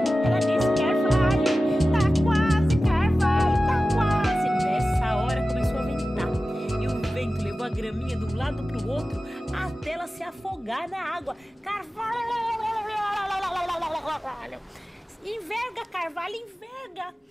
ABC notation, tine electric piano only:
X:1
M:4/4
L:1/16
Q:"Swing 16ths" 1/4=86
K:E
V:1 name="Tine electric piano"
[A,CDA]3 [A,CDF]3 [A,CDF]8- [A,CDF]2 | [G,B,DF]3 [D,G,B,F]3 [D,G,B,F]8- [D,G,B,F]2 | [D,G,B,B]3 [D,G,B,F]3 [D,G,B,F]8- [D,G,B,F]2 | [B,CEF]3 [B,CEF]3 [B,CEF]8- [B,CEF]2 |
[D,A,CA]3 [D,A,CF]3 [D,A,CF]8- [D,A,CF]2 |]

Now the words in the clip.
E ela disse: Carvalho, quase, Carvalho, tá quase. Nessa hora começou a ventar. E o vento levou a graminha de um lado para o outro até ela se afogar na água. Carvalho! Enverga, Carvalho, enverga!